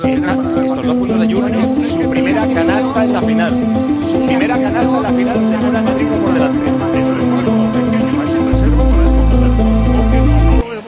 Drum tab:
SH |x-x-x-x-x-x-x-xx|x-x-x-x-x-x-x-xx|x-x-x-x-x-x-x-xx|x-xxx-x-x-x-x-xx|

SH |x-x-x-x-x-x-x-xx|